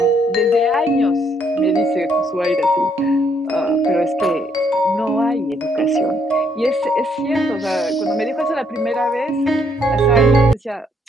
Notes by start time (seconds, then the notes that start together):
0.00 A#4 F#5
0.34 A#4
0.52 F5
0.87 C#4
1.41 D#5
1.57 D#4
1.75 C#5 F5
2.10 D#5 C#6
2.45 C#5
2.63 A#5
2.98 C#4
3.50 D#5
3.67 D#4
3.85 C#5 F5
4.20 D#5 C#6
4.55 C#5
4.72 A#5
5.07 C#4
5.61 D#5
5.78 D#4
5.95 C#5 F5
6.30 D#5 C#6
6.65 C#5
6.83 A#5
7.18 C#4
7.35 D#4
7.71 D#5
7.88 D#4
8.06 C#5 F5
8.40 D#5 C#6
8.76 C#5
8.93 A#5
9.28 C#4
9.46 D#4
9.81 A#1 C5 C#5 G#5
9.98 G#4 C#5
10.16 C4 C#4 A#4 C#5
10.33 C5 C#5 G#5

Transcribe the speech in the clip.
Desde años me dice con su aire así, ah, pero es que no hay educación. Y es, es cierto, o sea, cuando me dijo eso la primera vez, hace años, decía,